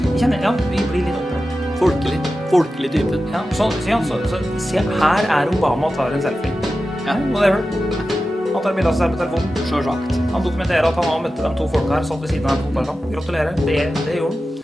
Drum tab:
HH |x-x-x-x-x-x-x-x-|x-x-x-x-x-x-x-x-|x-x-x-x-x-x-x-x-|x-x-x-x-x-x-x-x-|
SD |----o------ro---|---ro------ro---|----o------ro---|---ro------ro---|
BD |o--o------o-----|o--o---o--o---o-|---o------------|o--o---o--o-----|

HH |x-x-x-x-x-x-x-x-|
SD |----o------ro---|
BD |o--o------o-----|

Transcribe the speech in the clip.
jeg kjenner, ja, jeg blir litt opprørt. Folkelig. Folkelig type. Ja, så, ja, så, så, så her er Obama og tar en selfie. Ja. Yeah, whatever. Han tar bilde av seg selv med telefonen. Sjølsagt. Han dokumenterer at han har møtte de to folka her, satt ved siden av på fotballkamp. Gratulerer. Det, det gjorde han.